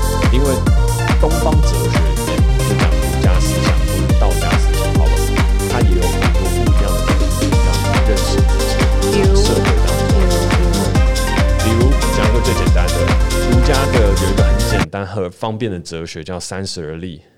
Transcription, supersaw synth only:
0.00 0.58 A4 medium
0.00 0.58 C5 loud
0.66 0.74 D5 medium
0.66 0.74 F5 loud
0.77 0.85 A#4 medium
0.88 0.95 A#4 medium
0.98 1.06 F5 medium
0.98 1.06 A5 medium
1.09 1.17 A#4 medium
1.20 1.28 A#4 medium
1.31 1.38 D5 medium
1.31 1.38 F5 medium
1.41 1.49 A#4 medium
1.52 1.60 A#4 medium
1.63 1.70 A#4 medium
1.63 1.70 D5 loud
1.74 1.81 A#4 medium
1.84 1.92 A#4 medium
1.95 2.03 A#4 medium
1.95 2.03 D5 loud
2.06 2.13 A#4 medium
2.16 2.24 A#4 medium
2.27 2.35 D#4 medium
2.27 2.35 C5 loud
2.38 2.45 G4 medium
2.49 2.56 G4 medium
2.59 2.67 D#4 medium
2.59 2.67 C5 loud
2.70 2.78 G4 medium
2.81 2.88 G4 medium
2.91 2.99 D#4 medium
2.91 2.99 C5 medium
3.02 3.10 G4 medium
3.13 3.20 G4 medium
3.24 4.01 D#4 medium
3.24 4.01 C5 loud
4.09 4.17 A#4 medium
4.09 4.17 D5 loud
4.20 4.28 G4 medium
4.31 4.38 G4 medium
4.41 4.49 D5 medium
4.41 4.49 F5 loud
4.52 4.60 G4 medium
4.63 4.70 G4 medium
4.74 4.81 A#4 medium
4.74 4.81 D5 loud
4.84 4.92 G4 medium
4.95 5.03 G4 medium
5.06 5.13 G4 medium
5.06 5.13 A#4 medium
5.16 5.24 G4 medium
5.27 5.35 G4 medium
5.38 5.45 G4 medium
5.38 5.45 A#4 medium
5.49 5.56 G4 medium
5.59 5.67 G4 medium
5.70 5.78 F4 medium
5.70 5.78 A4 loud
5.81 5.88 F4 medium
5.92 5.99 F4 medium
6.02 6.10 G4 medium
6.02 6.10 A#4 loud
6.13 6.20 F4 medium
6.24 6.31 F4 medium
6.34 6.42 A4 medium
6.34 6.42 C5 medium
6.45 6.53 F4 medium
6.56 6.63 F4 medium
6.66 7.44 C5 medium
6.66 7.44 D#5 loud
7.52 7.60 A#4 medium
7.52 7.60 D5 loud
7.63 7.70 G4 medium
7.74 7.81 G4 medium
7.84 7.92 D5 medium
7.84 7.92 F5 medium
7.95 8.03 G4 medium
8.06 8.13 G4 medium
8.16 8.24 A#4 medium
8.16 8.24 D5 medium
8.27 8.35 G4 medium
8.38 8.45 G4 medium
8.48 8.56 G4 medium
8.48 8.56 A#4 medium
8.59 8.67 G4 medium
8.70 8.78 G4 medium
8.81 8.88 G4 medium
8.81 8.88 A#4 loud
8.91 8.99 G4 medium
9.02 9.10 G4 medium
9.13 9.20 F4 medium
9.13 9.20 A4 loud
9.24 9.31 G4 medium
9.34 9.42 G4 medium
9.45 9.53 F4 medium
9.45 9.53 A4 loud
9.56 9.63 G4 medium
9.66 9.74 G4 medium
9.77 9.85 F4 medium
9.77 9.85 A4 loud
9.88 9.95 G4 medium
9.99 10.06 G4 medium
10.09 10.86 F4 medium
10.09 10.86 A4 loud
10.95 11.03 D#5 medium
10.95 11.03 G5 loud
11.06 11.13 C5 medium
11.16 11.24 C5 medium
11.27 11.35 G5 medium
11.27 11.35 A#5 loud
11.38 11.45 C5 medium
11.48 11.56 C5 medium
11.59 11.67 D#5 medium
11.59 11.67 G5 medium
11.70 11.77 C5 medium
11.81 11.88 C5 medium
11.91 11.99 C5 medium
11.91 11.99 D#5 loud
12.02 12.10 C5 medium
12.13 12.20 C5 medium
12.24 12.31 C5 medium
12.24 12.31 D#5 loud
12.34 12.42 C5 medium
12.45 12.53 C5 medium
12.56 12.63 F4 medium
12.56 12.63 D5 loud
12.67 12.74 C5 medium
12.77 12.85 C5 medium
12.88 12.95 F4 medium
12.88 12.95 D5 medium
12.99 13.06 C5 medium
13.09 13.17 C5 medium
13.20 13.28 A4 medium
13.20 13.28 C5 loud
13.31 13.38 C5 medium
13.41 13.49 C5 medium
13.52 14.29 A4 medium
13.52 14.29 C5 loud
14.38 14.45 D5 medium
14.38 14.45 F5 loud
14.49 14.56 A#4 medium
14.59 14.67 A#4 medium
14.70 14.78 F5 medium
14.70 14.78 A5 loud
14.81 14.85 A#4 medium

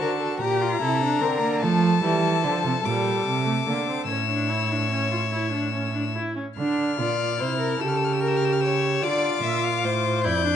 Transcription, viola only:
0.00 0.43 F#4 medium
0.41 0.63 G4 medium
0.61 0.81 F4 medium
0.81 1.01 E4 medium
1.02 1.23 D4 medium
1.22 1.41 C4 medium
1.42 1.64 A#3 medium
1.63 2.01 A3 medium
2.02 2.42 G3 medium
2.42 2.83 F3 medium
2.84 3.45 G3 medium
3.45 3.53 A3 medium
3.65 3.87 A#3 medium
3.87 4.08 C4 medium
4.08 4.29 C#4 medium
4.29 4.51 D4 medium
4.50 4.73 E4 medium
4.72 4.90 D4 medium
4.91 5.11 C#4 medium
5.11 5.19 F4 medium
5.32 5.52 E4 medium
5.52 5.73 D4 medium
5.74 5.94 C#4 medium
5.95 6.03 D4 medium
6.15 6.35 E4 medium
6.36 6.44 C#4 medium
6.57 6.96 D4 medium
6.98 7.38 F4 medium
7.40 7.82 E4 medium
7.80 9.04 G4 medium
9.02 10.26 F4 medium
10.25 10.44 E4 medium
10.45 10.53 D4 medium

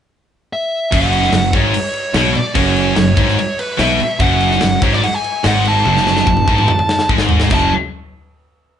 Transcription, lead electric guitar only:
0.53 0.94 E5 medium
0.93 1.56 F#5 medium
1.54 2.32 C#5 loud
2.37 2.55 D5 medium
2.57 2.98 C#5 medium
2.99 3.38 C#5 medium
3.40 3.60 C#5 medium
3.59 3.80 B4 medium
3.80 4.22 E5 medium
4.21 4.85 F#5 loud
4.83 4.93 C#5 medium
4.93 5.04 D5 loud
5.04 5.14 F#5 loud
5.14 5.46 G#5 loud
5.47 5.65 F#5 loud
5.68 7.08 A5 loud
7.54 7.73 A5 medium

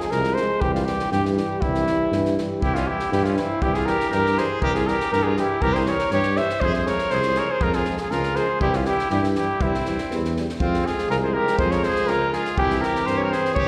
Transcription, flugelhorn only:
0.00 0.13 G#4 medium
0.11 0.37 A#4 medium
0.35 0.62 C5 medium
0.61 0.74 G4 medium
0.75 0.86 F4 medium
0.85 1.11 G4 medium
1.12 1.24 G4 medium
1.37 1.63 G4 medium
1.61 2.37 E4 medium
2.63 2.76 G4 medium
2.75 2.89 F4 medium
2.87 3.12 G4 medium
3.12 3.26 G4 medium
3.24 3.38 F4 medium
3.36 3.64 E4 medium
3.62 3.76 G4 medium
3.74 3.87 G#4 medium
3.86 4.10 A#4 medium
4.10 4.40 A#4 medium
4.38 4.61 C5 medium
4.62 4.74 A#4 medium
4.74 4.89 G#4 medium
4.88 5.11 A#4 medium
5.12 5.25 A#4 medium
5.23 5.36 G#4 medium
5.39 5.63 G4 medium
5.62 5.75 A#4 loud
5.73 5.89 C5 medium
5.87 6.12 C#5 medium
6.13 6.39 C#5 loud
6.37 6.62 E5 medium
6.61 6.74 C5 loud
6.74 6.89 C5 medium
6.87 7.13 C#5 medium
7.11 7.41 C5 loud
7.39 7.53 C#5 medium
7.52 7.65 C5 medium
7.63 7.77 A#4 medium
7.75 7.99 G#4 medium
8.01 8.13 G#4 medium
8.11 8.38 A#4 medium
8.36 8.61 C5 medium
8.62 8.78 G4 medium
8.76 8.88 F4 medium
8.87 9.10 G4 medium
9.11 9.22 G4 medium
9.36 9.64 G4 medium
9.62 10.35 E4 medium
10.59 10.87 F4 medium
10.86 11.09 G#4 medium
11.10 11.16 A#4 medium
11.23 11.35 C5 medium
11.34 11.58 A#4 medium
11.59 11.73 C5 medium
11.71 11.85 C#5 medium
11.84 12.09 C5 medium
12.07 12.32 A#4 loud
12.33 12.56 G#4 medium
12.57 12.83 G4 loud
12.81 13.08 A#4 medium
13.06 13.19 C5 medium
13.17 13.32 C#5 medium
13.30 13.54 C5 medium
13.55 13.68 C#5 loud

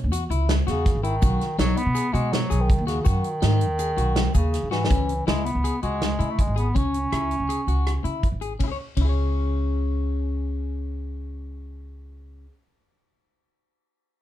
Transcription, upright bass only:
0.04 0.25 E2 medium
0.30 0.59 C#2 medium
0.68 0.89 E2 medium
0.95 1.16 G#1 medium
1.22 1.37 B1 medium
1.58 1.73 B1 medium
1.86 2.01 B2 medium
2.14 2.43 B2 medium
2.51 2.72 B1 medium
2.78 3.00 D#2 medium
3.06 3.20 F#2 medium
3.43 3.70 G#2 medium
3.70 3.92 D#2 medium
3.97 4.26 B1 medium
4.35 4.56 D#2 medium
4.63 4.84 G#2 medium
4.90 5.19 C#2 medium
5.27 5.49 C#2 medium
5.55 5.69 C#2 medium
5.83 6.11 C#2 medium
6.20 6.34 C#3 medium
6.47 6.69 G#1 medium
6.76 7.04 C#2 medium
7.12 7.33 C#2 medium
7.40 7.54 C#2 medium
7.67 7.96 C#2 medium
8.04 8.19 C#3 medium
8.32 8.54 G#1 medium
8.60 8.70 C#2 medium
8.97 12.45 C#2 medium

